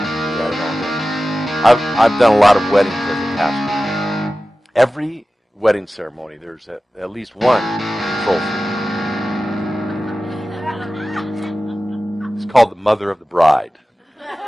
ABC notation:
X:1
M:4/4
L:1/8
Q:"Swing" 1/4=118
K:Abmix
V:1 name="Overdriven electric guitar" clef=bass
[E,B,]2 [E,C] [E,B,] [E,C]2 [E,B,] [E,B,] | [D,A,]2 [D,B,] [D,A,] [D,B,]2 [D,A,] [D,A,] | [A,,E,]2 z6 | z6 [=A,,=E,] [A,,E,] |
[A,,G,B,C]8- | [A,,G,B,C]8 |]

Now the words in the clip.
You got it all there. I've I've done a lot of weddings as a pastor, and every wedding ceremony there's at, at least one control freak. It's called the mother of the bride.